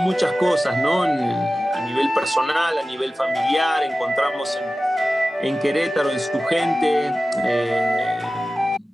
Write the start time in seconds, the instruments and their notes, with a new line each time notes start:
Already playing: bouzouki A3 F#4, flute F#5
0.09 bouzouki G2 D3 B3 D4, flute B4
0.45 flute D5
0.64 bouzouki G2 D3 B3 D4, flute E5
0.98 flute F#5
1.17 bouzouki G2 D3 B3 D4, flute G5
1.54 bouzouki D3 B3 D4
1.73 bouzouki A2 E3 C4 E4, flute A5
2.27 bouzouki A2 E3 C4 E4
2.62 bouzouki E3 C4 E4
2.81 bouzouki A2 E3 C4 E4
3.16 flute E5
3.35 bouzouki A2 D3 B3 G4, flute G5
3.69 flute F#5
3.89 bouzouki A2 D3 B3 G4, flute E5
4.25 flute D5
4.43 bouzouki A2 D3 B3 G4, flute D5
4.78 flute F#5
4.97 bouzouki A2 D3 A3 G4, flute E5
5.32 flute D5
5.50 bouzouki A2 D3 A3 G4
5.84 bouzouki D3 A3 G4
6.03 bouzouki A2 D3 A3 G4
6.38 bouzouki D3 A3 G4, flute E5
6.58 bouzouki B2 D3 B3 F#4, flute G5
6.94 flute F#5
7.12 bouzouki B2 D3 B3 F#4, flute E5
7.46 bouzouki D3 B3 F#4, flute D5
7.65 bouzouki B2 D3 B3 F#4, flute E5
8.00 bouzouki D3 B3 F#4, flute F#5
8.20 bouzouki G2 D3 B3 G4
8.24 flute B5
8.56 flute G5
8.72 bouzouki G2 D3 B3 G4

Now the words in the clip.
muchas cosas, ¿no? a nivel personal, a nivel familiar, encontramos en, Querétaro, en su gente, eh,